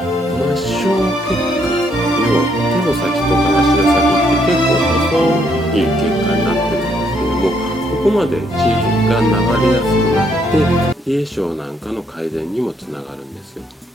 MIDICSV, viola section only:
0, 0, Header, 1, 2, 480
1, 0, Start_track
1, 0, Key_signature, -1, "major"
1, 0, Tempo, 639659
1, 489, Time_signature, 2, 2, 24, 8
1, 2890, Tempo, 652174
1, 4330, Tempo, 674916
1, 6250, Tempo, 649351
1, 8037, End_track
2, 0, Start_track
2, 0, Title_t, "Viola section"
2, 0, Program_c, 0, 48
2, 20, Note_on_c, 0, 60, 43
2, 20, Note_on_c, 0, 69, 43
2, 250, Note_off_c, 0, 60, 0
2, 250, Note_off_c, 0, 69, 0
2, 259, Note_on_c, 0, 69, 44
2, 260, Note_on_c, 0, 60, 42
2, 490, Note_off_c, 0, 60, 0
2, 490, Note_off_c, 0, 69, 0
2, 498, Note_on_c, 0, 62, 47
2, 498, Note_on_c, 0, 65, 54
2, 728, Note_off_c, 0, 62, 0
2, 728, Note_off_c, 0, 65, 0
2, 735, Note_on_c, 0, 65, 42
2, 741, Note_on_c, 0, 62, 44
2, 966, Note_off_c, 0, 65, 0
2, 969, Note_off_c, 0, 62, 0
2, 974, Note_on_c, 0, 65, 49
2, 977, Note_on_c, 0, 60, 51
2, 1206, Note_off_c, 0, 65, 0
2, 1208, Note_off_c, 0, 60, 0
2, 1223, Note_on_c, 0, 65, 53
2, 1224, Note_on_c, 0, 60, 54
2, 1449, Note_off_c, 0, 65, 0
2, 1452, Note_off_c, 0, 60, 0
2, 1457, Note_on_c, 0, 62, 55
2, 1458, Note_on_c, 0, 65, 55
2, 1685, Note_off_c, 0, 65, 0
2, 1687, Note_off_c, 0, 62, 0
2, 1694, Note_on_c, 0, 62, 46
2, 1694, Note_on_c, 0, 65, 48
2, 1922, Note_off_c, 0, 62, 0
2, 1924, Note_off_c, 0, 65, 0
2, 1931, Note_on_c, 0, 62, 54
2, 1933, Note_on_c, 0, 65, 55
2, 2160, Note_off_c, 0, 65, 0
2, 2163, Note_off_c, 0, 62, 0
2, 2169, Note_on_c, 0, 65, 57
2, 2172, Note_on_c, 0, 62, 58
2, 2394, Note_off_c, 0, 62, 0
2, 2403, Note_on_c, 0, 62, 66
2, 2404, Note_off_c, 0, 65, 0
2, 2405, Note_on_c, 0, 67, 58
2, 2856, Note_off_c, 0, 67, 0
2, 2891, Note_on_c, 0, 65, 64
2, 3338, Note_off_c, 0, 62, 0
2, 3361, Note_off_c, 0, 65, 0
2, 3371, Note_on_c, 0, 64, 60
2, 3372, Note_on_c, 0, 60, 60
2, 3841, Note_off_c, 0, 60, 0
2, 3841, Note_off_c, 0, 64, 0
2, 3847, Note_on_c, 0, 58, 55
2, 3847, Note_on_c, 0, 67, 60
2, 4327, Note_off_c, 0, 58, 0
2, 4329, Note_on_c, 0, 57, 52
2, 4790, Note_off_c, 0, 57, 0
2, 4796, Note_on_c, 0, 65, 47
2, 4798, Note_off_c, 0, 67, 0
2, 4798, Note_on_c, 0, 53, 49
2, 5273, Note_off_c, 0, 65, 0
2, 5281, Note_on_c, 0, 57, 41
2, 5281, Note_on_c, 0, 65, 39
2, 5282, Note_off_c, 0, 53, 0
2, 5759, Note_off_c, 0, 65, 0
2, 5764, Note_off_c, 0, 57, 0
2, 5772, Note_on_c, 0, 57, 51
2, 5996, Note_off_c, 0, 57, 0
2, 6018, Note_on_c, 0, 55, 44
2, 6250, Note_on_c, 0, 53, 67
2, 6253, Note_off_c, 0, 55, 0
2, 6476, Note_off_c, 0, 53, 0
2, 6496, Note_on_c, 0, 57, 64
2, 6732, Note_off_c, 0, 57, 0
2, 6735, Note_on_c, 0, 58, 70
2, 6972, Note_off_c, 0, 58, 0
2, 6982, Note_on_c, 0, 60, 78
2, 7214, Note_off_c, 0, 60, 0
2, 7231, Note_on_c, 0, 57, 71
2, 7457, Note_off_c, 0, 57, 0
2, 7460, Note_on_c, 0, 55, 58
2, 7507, Note_off_c, 0, 55, 0
2, 7587, Note_on_c, 0, 52, 53
2, 7632, Note_off_c, 0, 52, 0
2, 7704, Note_on_c, 0, 53, 76
2, 8037, Note_off_c, 0, 53, 0
2, 8037, End_track
0, 0, End_of_file